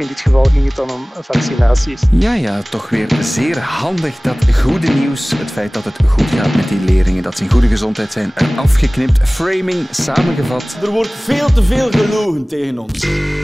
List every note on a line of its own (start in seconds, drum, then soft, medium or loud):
0.01 ride medium
0.01 shaker medium
0.26 kick medium
0.26 shaker medium
0.45 kick loud
0.45 ride medium
0.45 shaker soft
0.71 ride soft
0.89 ride medium
0.89 shaker medium
1.15 shaker soft
1.33 snare loud
1.33 ride medium
1.33 shaker soft
1.59 kick loud
1.77 ride medium
1.77 shaker medium
2.03 kick medium
2.03 shaker soft
2.21 open hi-hat medium
2.21 shaker soft
2.47 ride soft
2.66 ride medium
2.66 shaker medium
2.92 snare soft
2.92 shaker soft
3.10 snare loud
3.10 ride medium
3.10 shaker soft
3.37 snare soft
3.54 ride medium
3.54 shaker loud
3.79 ride soft
3.79 shaker soft
3.97 ride medium
3.97 shaker soft
4.25 snare soft
4.42 kick loud
4.42 ride medium
4.42 shaker loud
4.67 snare soft
4.67 shaker medium
4.86 snare loud
4.86 ride medium
4.86 shaker soft
5.30 snare medium
5.30 ride medium
5.30 shaker medium
5.55 shaker medium
5.74 ride medium
5.74 shaker soft
6.00 kick medium
6.18 snare medium
6.18 ride medium
6.18 shaker medium
6.31 snare medium
6.31 ride medium
6.44 snare medium
6.44 ride medium
6.44 shaker soft
6.54 snare medium
6.54 ride medium
6.63 ride medium
6.63 shaker soft
6.88 kick medium
6.88 ride medium
7.07 ride soft
7.07 shaker medium
7.32 ride medium
7.32 shaker medium
7.50 kick loud
7.50 ride medium
7.50 shaker soft
7.77 ride soft
7.95 ride medium
7.95 shaker medium
8.20 shaker soft
8.39 snare loud
8.39 ride medium
8.39 shaker soft
8.65 kick medium
8.83 ride medium
8.83 shaker medium
9.09 kick medium
9.09 shaker soft
9.27 open hi-hat medium
9.27 shaker soft
9.53 ride soft
9.71 ride medium
9.71 shaker medium
9.97 snare soft
9.97 shaker soft
10.16 snare loud
10.16 ride medium
10.16 shaker soft
10.43 snare soft
10.59 ride medium
10.59 shaker medium
10.85 ride soft
10.85 shaker soft
11.04 ride medium
11.04 shaker soft
11.31 snare soft
11.48 kick medium
11.48 ride medium
11.48 shaker medium
11.73 snare soft
11.73 shaker medium
11.92 snare loud
11.92 ride medium
11.92 shaker soft